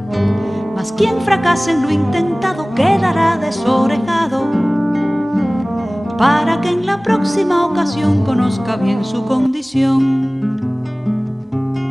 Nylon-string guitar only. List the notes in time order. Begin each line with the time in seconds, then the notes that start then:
Already playing: B2 G#3 D4 F#4
0.20 C4 G4
0.41 D#3
1.04 A#3 C4 G4
1.24 A#2
1.45 A#3 C4 G4
2.07 C#3 G#3 B3 E4
2.70 A#3 E4 G#4
2.91 F#3
3.13 A#3 E4 G#4
3.55 C4 G4 A#4
3.75 G#3
4.38 C4 G4 A#4
4.58 D#3
5.01 C4 G4 A#4
5.41 F2 D#3 G#3 C4
6.03 F3 G#3 D4
6.25 A#2
6.44 F3 G#3 D4
7.07 D#3 G3 D4 F4
7.70 G3 D4 F4
7.91 A#2
8.33 G3 D4 F4
8.74 C3 G3 D#4
9.39 D#3 A3 D4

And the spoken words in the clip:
Mas quien fracase en lo intentado quedará desorejado. Para que en la próxima ocasión conozca bien su condición.